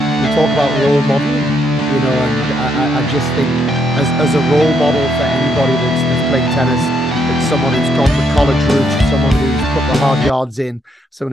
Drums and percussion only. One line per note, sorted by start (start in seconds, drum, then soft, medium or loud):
8.06 kick loud
8.06 crash loud
8.38 kick loud
8.69 snare loud
8.69 open hi-hat medium
9.00 kick loud
9.31 kick medium
9.31 open hi-hat medium
9.94 snare loud
9.94 open hi-hat medium